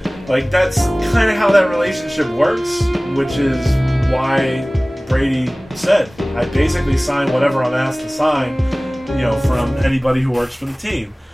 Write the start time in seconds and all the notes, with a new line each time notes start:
Already playing: G#3 A#3 C#4 E4
0.04 snare, closed hi-hat
0.27 E5, closed hi-hat
0.40 G1 C5, closed hi-hat
0.64 A#4, closed hi-hat
0.76 G#1 G3 A#3 C4 D4 F4 F5, kick, closed hi-hat, shaker
0.84 D#4
1.00 closed hi-hat, shaker
1.13 kick, closed hi-hat, high conga, shaker
1.36 closed hi-hat, shaker
1.48 G3 A#3 C4 D4 D#5, snare, closed hi-hat, shaker
1.53 D#4
1.72 closed hi-hat, shaker
1.86 closed hi-hat, low conga, shaker
2.08 closed hi-hat, shaker
2.21 F4 F5, closed hi-hat, shaker
2.44 closed hi-hat, high conga, shaker
2.57 closed hi-hat, shaker
2.81 kick, closed hi-hat, high conga, shaker
2.94 snare, closed hi-hat, shaker
3.16 closed hi-hat, shaker
3.25 G3 F4 F5, closed hi-hat
3.29 B1 A#3 C4 D#4 E4 E5, low conga, shaker
3.53 closed hi-hat, high conga, shaker
3.65 C2 G3 A#3 D4 E4, kick, closed hi-hat, shaker
3.88 closed hi-hat, shaker
4.02 kick, closed hi-hat, high conga, shaker
4.24 closed hi-hat, shaker
4.37 G3 A#3 D4 G4, snare, closed hi-hat, shaker
4.62 closed hi-hat, shaker
4.74 kick, closed hi-hat, low conga, shaker
4.97 closed hi-hat, shaker
5.10 kick, snare, closed hi-hat, shaker
5.33 closed hi-hat, high conga, shaker
5.46 snare, closed hi-hat, shaker
5.70 snare, closed hi-hat, high conga, shaker
5.83 snare, closed hi-hat, shaker
6.05 closed hi-hat, shaker
6.18 E1 G3 A#3 D4 G4, snare, closed hi-hat, low conga, shaker
6.41 snare, closed hi-hat, high conga, shaker
6.54 F1 G3 G#3 C4 D#4 F4, kick, closed hi-hat
6.78 closed hi-hat
6.92 kick, closed hi-hat
7.13 closed hi-hat
7.27 G3 G#3 C4 D#4 D5, snare, closed hi-hat
7.51 closed hi-hat
7.64 D#4, closed hi-hat
7.86 closed hi-hat
7.99 closed hi-hat
8.22 closed hi-hat
8.35 C4, closed hi-hat
8.59 kick, closed hi-hat
8.71 snare, closed hi-hat
8.94 closed hi-hat
9.07 C2 G3 G#3 C4 C#4 D4, closed hi-hat
9.32 closed hi-hat
9.44 C#2 E3 G#3 B3 D#4, kick, closed hi-hat
9.67 closed hi-hat
9.81 kick, closed hi-hat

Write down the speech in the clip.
Like, that's kind of how that relationship works, which is why Brady said, I basically sign whatever I'm asked to sign, you know, from anybody who works for the team.